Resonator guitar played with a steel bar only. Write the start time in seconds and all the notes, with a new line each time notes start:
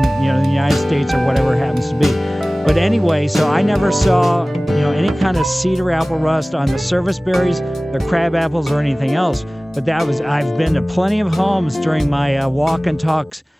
3.79 B4 D#5
4.01 G4 A#4
4.23 D#4 G4
4.46 D4
5.36 C5
6.25 B4
6.68 A4
7.35 G4
8.00 G4
8.67 A4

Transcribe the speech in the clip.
you know the United States or whatever happens to be. But anyway, so I never saw you know any kind of cedar apple rust on the service berries, the crab apples, or anything else. But that was I've been to plenty of homes during my uh, walk and talks,